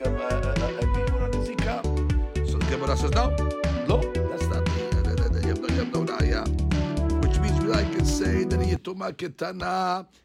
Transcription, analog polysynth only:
0, 0, Header, 1, 2, 480
1, 0, Start_track
1, 0, Tempo, 512821
1, 44, Time_signature, 4, 2, 24, 8
1, 8203, End_track
2, 0, Start_track
2, 0, Title_t, "Analog polysynth"
2, 0, Program_c, 0, 90
2, 50, Note_on_c, 0, 73, 102
2, 526, Note_on_c, 0, 71, 88
2, 541, Note_off_c, 0, 73, 0
2, 756, Note_off_c, 0, 71, 0
2, 767, Note_on_c, 0, 71, 85
2, 1688, Note_off_c, 0, 71, 0
2, 2445, Note_on_c, 0, 69, 93
2, 2924, Note_on_c, 0, 74, 108
2, 2939, Note_off_c, 0, 69, 0
2, 3643, Note_on_c, 0, 71, 92
2, 3666, Note_off_c, 0, 74, 0
2, 5286, Note_off_c, 0, 71, 0
2, 6285, Note_on_c, 0, 62, 98
2, 6526, Note_on_c, 0, 64, 103
2, 6531, Note_off_c, 0, 62, 0
2, 6767, Note_on_c, 0, 66, 106
2, 6772, Note_off_c, 0, 64, 0
2, 7006, Note_on_c, 0, 64, 106
2, 7013, Note_off_c, 0, 66, 0
2, 7488, Note_on_c, 0, 62, 91
2, 7499, Note_off_c, 0, 64, 0
2, 7728, Note_on_c, 0, 59, 99
2, 7733, Note_off_c, 0, 62, 0
2, 7959, Note_off_c, 0, 59, 0
2, 7970, Note_on_c, 0, 59, 91
2, 8076, Note_off_c, 0, 59, 0
2, 8203, End_track
0, 0, End_of_file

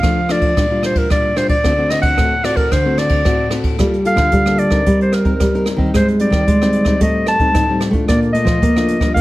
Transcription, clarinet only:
0, 0, Header, 1, 2, 480
1, 0, Start_track
1, 0, Key_signature, -2, "minor"
1, 0, Tempo, 537153
1, 1472, Time_signature, 4, 2, 24, 8
1, 8224, End_track
2, 0, Start_track
2, 0, Title_t, "Clarinet"
2, 0, Program_c, 0, 71
2, 0, Note_on_c, 0, 77, 80
2, 281, Note_on_c, 0, 74, 75
2, 294, Note_off_c, 0, 77, 0
2, 756, Note_off_c, 0, 74, 0
2, 762, Note_on_c, 0, 72, 67
2, 875, Note_on_c, 0, 70, 64
2, 889, Note_off_c, 0, 72, 0
2, 993, Note_off_c, 0, 70, 0
2, 997, Note_on_c, 0, 74, 73
2, 1228, Note_on_c, 0, 72, 73
2, 1241, Note_off_c, 0, 74, 0
2, 1327, Note_off_c, 0, 72, 0
2, 1333, Note_on_c, 0, 74, 82
2, 1705, Note_on_c, 0, 75, 87
2, 1718, Note_off_c, 0, 74, 0
2, 1799, Note_off_c, 0, 75, 0
2, 1805, Note_on_c, 0, 78, 81
2, 2187, Note_on_c, 0, 74, 84
2, 2200, Note_off_c, 0, 78, 0
2, 2294, Note_on_c, 0, 70, 76
2, 2307, Note_off_c, 0, 74, 0
2, 2432, Note_on_c, 0, 72, 69
2, 2446, Note_off_c, 0, 70, 0
2, 2670, Note_on_c, 0, 74, 77
2, 2683, Note_off_c, 0, 72, 0
2, 3152, Note_off_c, 0, 74, 0
2, 3636, Note_on_c, 0, 77, 94
2, 4101, Note_on_c, 0, 74, 80
2, 4114, Note_off_c, 0, 77, 0
2, 4467, Note_off_c, 0, 74, 0
2, 4487, Note_on_c, 0, 72, 70
2, 4591, Note_on_c, 0, 70, 63
2, 4605, Note_off_c, 0, 72, 0
2, 5072, Note_off_c, 0, 70, 0
2, 5325, Note_on_c, 0, 72, 73
2, 5430, Note_off_c, 0, 72, 0
2, 5549, Note_on_c, 0, 74, 72
2, 6234, Note_off_c, 0, 74, 0
2, 6275, Note_on_c, 0, 75, 72
2, 6496, Note_off_c, 0, 75, 0
2, 6510, Note_on_c, 0, 81, 80
2, 6956, Note_off_c, 0, 81, 0
2, 7226, Note_on_c, 0, 74, 66
2, 7335, Note_off_c, 0, 74, 0
2, 7441, Note_on_c, 0, 75, 77
2, 8136, Note_off_c, 0, 75, 0
2, 8172, Note_on_c, 0, 77, 77
2, 8224, Note_off_c, 0, 77, 0
2, 8224, End_track
0, 0, End_of_file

